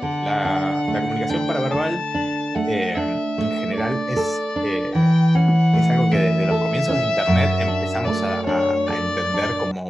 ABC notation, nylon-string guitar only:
X:1
M:12/8
L:1/8
Q:3/8=50
K:D
V:1 name="Nylon-string guitar"
D, D A, D A D A, D A, D A D | E, C A, C A C F,, D A, D A D |]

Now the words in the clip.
la, comunicación paraverbal eh, en general es es algo que desde los comienzos de Internet empezamos a, entender como